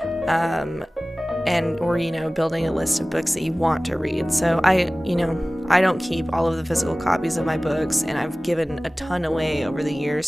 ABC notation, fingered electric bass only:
X:1
M:4/4
L:1/16
Q:"Swing 16ths" 1/4=94
K:C#dor
V:1 name="Fingered electric bass" clef=bass
F,,,2 z4 A,,,2 G,,,3 A,,, z4 | C,,2 z4 E,,4- E,, C,, D,,4 | B,,,2 z4 D,,4- D,, B,,, z2 C,,2- | C,,2 z4 C,,4- C,, E,, z4 |]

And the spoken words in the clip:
Um, and or you know building a list of books that you want to read so i you know I don't keep all of the physical copies of my books, and I've given a ton away over the years.